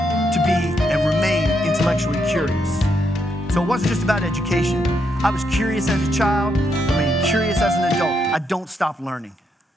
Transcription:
Already playing: fingered electric bass E2, steel-string acoustic guitar D3 C4, lead electric guitar F5
0.10 steel-string acoustic guitar A3, ride
0.44 fingered electric bass F1, steel-string acoustic guitar F4, lead electric guitar F5, ride
0.78 fingered electric bass G#1, steel-string acoustic guitar G#2, lead electric guitar D#5, kick, ride
1.12 steel-string acoustic guitar C4, ride
1.46 steel-string acoustic guitar G3, kick, ride
1.79 fingered electric bass A#1, steel-string acoustic guitar C4, snare, ride
2.13 steel-string acoustic guitar G3, ride
2.47 fingered electric bass F1, steel-string acoustic guitar D#4, ride
2.81 fingered electric bass G1, steel-string acoustic guitar G2, kick, ride
3.15 steel-string acoustic guitar B3, ride
3.50 steel-string acoustic guitar F3, kick, ride
3.83 fingered electric bass A1, steel-string acoustic guitar B3, snare, ride
4.17 steel-string acoustic guitar F3, ride
4.51 fingered electric bass B1, steel-string acoustic guitar F4, ride
4.85 fingered electric bass C2, steel-string acoustic guitar C3, kick, ride
5.19 steel-string acoustic guitar C4, ride
5.53 steel-string acoustic guitar G3, kick, ride
5.86 fingered electric bass D2, steel-string acoustic guitar C4, snare, ride
6.21 steel-string acoustic guitar G3, ride
6.55 fingered electric bass G1, steel-string acoustic guitar D4, kick, ride
6.72 steel-string acoustic guitar E4
6.89 fingered electric bass F1, steel-string acoustic guitar F3, lead electric guitar D5, kick, ride
7.23 steel-string acoustic guitar F4, lead electric guitar E5, ride
7.57 steel-string acoustic guitar C4, lead electric guitar F5, kick, ride
7.90 fingered electric bass G1, steel-string acoustic guitar F4, lead electric guitar G5, snare, ride
8.25 steel-string acoustic guitar C4, ride

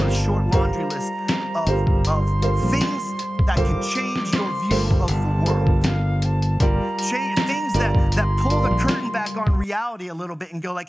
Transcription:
Already playing: fingered electric bass G1, felt piano G3 F4 D5
0.00 felt piano A#4 C5
0.15 flute A5, closed hi-hat
0.52 fingered electric bass G1, felt piano G3 F4 G4 A#4 C5, flute A#5, kick, closed hi-hat
0.90 closed hi-hat
1.28 snare, closed hi-hat
1.67 fingered electric bass G1, felt piano G3 F4 G4 A#4 C5, closed hi-hat
1.87 kick
2.05 flute C6, closed hi-hat
2.42 felt piano G3 F4 A4 A#4 C5, closed hi-hat
2.63 fingered electric bass A#1
2.81 snare, closed hi-hat
3.19 closed hi-hat
3.39 kick
3.56 fingered electric bass G1, felt piano G3 F4 A4 A#4 C5, flute D6, kick, closed hi-hat
3.95 closed hi-hat
4.16 snare
4.33 flute C6, snare, closed hi-hat
4.71 fingered electric bass G1, felt piano G3 F4 A4 A#4 C5, open hi-hat
4.91 kick
5.08 fingered electric bass G1, flute A5, closed hi-hat
5.46 felt piano G3 F4 A4 A#4 C5, closed hi-hat
5.67 kick
5.84 flute F5, snare, closed hi-hat
6.22 flute A5, closed hi-hat
6.42 closed hi-hat
6.60 fingered electric bass G1, felt piano G3 F4 A#4 D5, flute A#5, kick, closed hi-hat
6.99 closed hi-hat
7.36 snare, closed hi-hat
7.74 fingered electric bass G1, felt piano G3 F4 A#4 D5, closed hi-hat
7.95 kick
8.12 flute C6, closed hi-hat
8.50 felt piano G3 F4 A#4 D5, closed hi-hat
8.71 fingered electric bass A#1
8.88 snare, closed hi-hat
9.26 closed hi-hat
9.47 kick

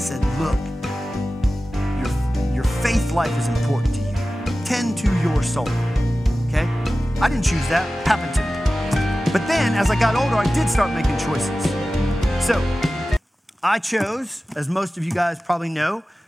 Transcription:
Already playing: upright bass F2, overdriven electric guitar G2 D3, steel-string acoustic guitar G3 B3 D4 G4
0.22 upright bass G1, overdriven electric guitar G2 D3 G3, steel-string acoustic guitar G2 D3 G3 B3 D4 G4, kick, open hi-hat
0.52 overdriven electric guitar G2 D3, steel-string acoustic guitar G3 B3 D4 G4, kick, open hi-hat
0.82 upright bass G1, overdriven electric guitar G2 D3 G3, steel-string acoustic guitar G3 B3 D4 G4, cross-stick, open hi-hat
1.12 upright bass G1, overdriven electric guitar G2 D3, steel-string acoustic guitar G3 B3 D4 G4, open hi-hat
1.43 upright bass G1, overdriven electric guitar G2 D3, kick, open hi-hat
1.73 upright bass G1, overdriven electric guitar G2 D3 G3, open hi-hat
2.03 upright bass B1, overdriven electric guitar G2 D3, steel-string acoustic guitar G3 B3 D4 G4, cross-stick, open hi-hat
2.34 overdriven electric guitar G2 D3, steel-string acoustic guitar G3 B3 D4 G4, open hi-hat
2.63 upright bass A#1, overdriven electric guitar A#2 D3 A#3, steel-string acoustic guitar A#2 D3 F3 C4 D4 A#4, electric slide guitar C5, kick, open hi-hat
2.94 overdriven electric guitar A#2 D3, steel-string acoustic guitar F3 C4 D4 A#4, electric slide guitar A#4, kick, open hi-hat
3.24 upright bass A#1, overdriven electric guitar A#2 D3 A#3, steel-string acoustic guitar F3 C4 D4 A#4, electric slide guitar A#4, cross-stick, open hi-hat
3.54 overdriven electric guitar A#2 D3, upright bass A#2, steel-string acoustic guitar F3 C4 D4 A#4, electric slide guitar D5, open hi-hat
3.84 upright bass G1, overdriven electric guitar A#2 D3, kick, open hi-hat
4.14 upright bass G2, overdriven electric guitar A#2 D3 A#3, open hi-hat
4.46 upright bass G2, overdriven electric guitar A#2 D3, steel-string acoustic guitar F3 C4 D4 A#4, cross-stick, open hi-hat
4.74 overdriven electric guitar A#2 D3, steel-string acoustic guitar F3 C4 D4 A#4, open hi-hat
5.05 upright bass A#1, steel-string acoustic guitar A#2 D3 F3 C4 D4 A#4, overdriven electric guitar A#2 D3 A#3, kick, open hi-hat
5.36 overdriven electric guitar A#2 D3, steel-string acoustic guitar F3 C4 D4 A#4, kick, open hi-hat
5.65 upright bass A#1, overdriven electric guitar A#2 D3 A#3, steel-string acoustic guitar F3 C4 D4 A#4, cross-stick, open hi-hat
5.95 upright bass A#1, overdriven electric guitar A#2 D3, steel-string acoustic guitar F3 C4 D4 A#4, kick, open hi-hat
6.26 upright bass A#1, overdriven electric guitar A#2 D3, kick, open hi-hat
6.56 upright bass A#1, overdriven electric guitar A#2 D3 A#3, kick, open hi-hat
6.85 upright bass E1, overdriven electric guitar A#2 D3, steel-string acoustic guitar F3 C4 D4 A#4, cross-stick, open hi-hat
7.15 overdriven electric guitar A#2 D3, steel-string acoustic guitar F3 C4 D4 A#4, open hi-hat
7.45 upright bass F1, steel-string acoustic guitar F3 C4 F4 G#4, overdriven electric guitar F3 C4 F4 G#4, tonewheel organ C4 F4 G#4 C5, kick, crash
7.62 snare
7.75 upright bass F1, steel-string acoustic guitar C4 F4 G#4, ride
8.05 upright bass D#2, steel-string acoustic guitar F3 C4 F4 G#4, pedal steel guitar F5, snare, ride
8.35 upright bass F1, pedal steel guitar D#5, kick, ride
8.65 upright bass G1, steel-string acoustic guitar G2 D#3 G3 A#3 D#4 G4, overdriven electric guitar G3 A#3 D#4 A#4, tonewheel organ A#3 D#4 G4 A#4, kick, ride
8.94 upright bass G1, steel-string acoustic guitar G3 A#3 D#4 G4, pedal steel guitar G5, ride
9.25 upright bass G1, steel-string acoustic guitar G3 A#3 D#4 G4, snare, ride
9.55 upright bass A1, steel-string acoustic guitar G3 A#3 D#4 G4, ride
9.84 upright bass A#1, overdriven electric guitar A#2 D3 F3 A#3 D4 A#4, steel-string acoustic guitar A#2 D3 F3 A#3 D4 A#4, tonewheel organ A#3 D4 F4 A#4, pedal steel guitar A#5, kick, ride
10.14 upright bass A#1, steel-string acoustic guitar F3 A#3 D4 A#4, pedal steel guitar G#5, ride
10.44 upright bass A#1, steel-string acoustic guitar F3 A#3 D4 A#4, snare, ride
10.75 upright bass F#1, pedal steel guitar G5, kick, ride
11.03 upright bass G1, steel-string acoustic guitar G2 D3 G3 A#3 D4 A#4, overdriven electric guitar G2 D3 G3 A#3 D4 A#4, tonewheel organ A#3 D4 G4 A#4, kick, ride
11.34 upright bass G1, steel-string acoustic guitar G3 A#3 D4 A#4, ride
11.63 upright bass G1, steel-string acoustic guitar G3 A#3 D4 A#4, electric slide guitar C5, snare, ride
11.81 electric slide guitar A#4
11.92 upright bass E1, steel-string acoustic guitar G3 A#3 D4 A#4, ride
12.21 upright bass F1, steel-string acoustic guitar F3 C4 F4 G#4, overdriven electric guitar F3 C4 F4 G#4, tonewheel organ C4 F4 G#4 C5, electric slide guitar C5, kick, ride
12.52 upright bass F1, steel-string acoustic guitar C4 F4 G#4, ride
12.81 upright bass D#2, steel-string acoustic guitar F3 C4 F4 G#4, pedal steel guitar F5, snare, ride
13.12 upright bass F#1, pedal steel guitar D#5, kick, ride

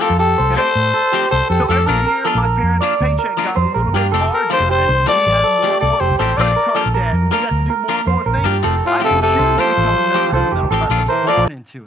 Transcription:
0.00 clean electric guitar F3 A3 C4 F4 G4, trumpet A4
0.10 fingered electric bass F2
0.19 clean electric guitar G4, trumpet A4
0.38 fingered electric bass C2, clean electric guitar C5
0.55 clean electric guitar A3 C4 G4 A4, trumpet C5, muted clean electric guitar stroke
0.75 fingered electric bass A2
0.94 clean electric guitar A4
1.12 clean electric guitar F3 A3 C4 G4
1.31 fingered electric bass C2, clean electric guitar A4, trumpet C5
1.50 fingered electric bass F2, clean electric guitar G4, trumpet A4
1.61 fingered electric bass D2
1.68 fingered electric bass F2, clean electric guitar F3 A3 C4 G4 A4, trumpet A4
1.86 fingered electric bass A#1, clean electric guitar F3 A#3 D4 F4, trumpet A#4
2.07 clean electric guitar A#4
2.25 clean electric guitar F3 D4 F4 A4, muted clean electric guitar stroke
2.35 fingered electric bass A#1
2.44 clean electric guitar A#4
2.63 fingered electric bass F2
2.81 clean electric guitar F3 A#3 D4 F4 D5
3.00 fingered electric bass D2
3.19 clean electric guitar A#4
3.37 clean electric guitar F3 A#3 D4 F4
3.56 fingered electric bass F2, clean electric guitar C5
3.74 fingered electric bass A#1, clean electric guitar A#4
3.84 fingered electric bass G1
3.94 fingered electric bass G2, clean electric guitar F3 A#3 D4 F4 G4
4.12 fingered electric bass F1, clean electric guitar F3 A3 C4 G4 A4
4.34 trumpet A#4
4.50 clean electric guitar F3 A3 C4 F4 G4, trumpet C5
4.60 fingered electric bass F1
4.69 clean electric guitar G4, trumpet C5
4.88 fingered electric bass C2, clean electric guitar C5
5.06 clean electric guitar F3 A3 C4 G4 A4, trumpet D5
5.26 fingered electric bass A1
5.44 clean electric guitar A4
5.63 clean electric guitar F3 A3 C4 G4, muted clean electric guitar stroke
5.80 fingered electric bass C2, clean electric guitar A4, trumpet D5
6.00 fingered electric bass F1, clean electric guitar G4, trumpet C5
6.10 fingered electric bass D2
6.19 fingered electric bass A1, clean electric guitar F3 A3 C4 G4 A4, trumpet C5
6.37 fingered electric bass A#1, clean electric guitar F3 A#3 D4 F4, trumpet D5
6.56 clean electric guitar A#4
6.75 clean electric guitar F3 A#3 D4 F4 A4
6.86 fingered electric bass A#1
6.94 clean electric guitar A#4
7.13 fingered electric bass F2
7.31 clean electric guitar F3 A#3 D4 F4 A#4
7.51 fingered electric bass D2
7.70 clean electric guitar A#4
7.89 clean electric guitar F3 A#3 D4 F4
8.07 fingered electric bass F2, clean electric guitar C5
8.26 fingered electric bass A#1, clean electric guitar A#4
8.36 fingered electric bass G1
8.44 fingered electric bass G2, clean electric guitar F3 A#3 D4 F4 G4
8.63 fingered electric bass F1, clean electric guitar F3 A3 C4 A4, muted clean electric guitar stroke
8.85 tenor saxophone A2, trumpet F4
9.00 tenor saxophone C3, clean electric guitar F3 A3 C4 F4 G4
9.04 trumpet A4
9.11 fingered electric bass F1
9.20 tenor saxophone C3, trumpet A4, muted clean electric guitar stroke
9.39 fingered electric bass C2, clean electric guitar C5
9.58 clean electric guitar F3 A3 C4 G4 A4, tenor saxophone F3, trumpet C5
9.77 fingered electric bass A1
10.14 clean electric guitar F3 A3 C4 G4
10.32 fingered electric bass C2, tenor saxophone F3, clean electric guitar A4, trumpet C5
10.52 fingered electric bass F1, clean electric guitar G4
10.62 fingered electric bass D2
10.71 fingered electric bass A1, clean electric guitar F3 C4 G4 A4, muted clean electric guitar stroke
10.89 fingered electric bass A#1, clean electric guitar F3 A#3 D4 F4
11.09 tenor saxophone E3, clean electric guitar A#4, trumpet C5
11.27 clean electric guitar F3 A#3 F4 A4, tenor saxophone F3, trumpet D5
11.37 fingered electric bass A#1

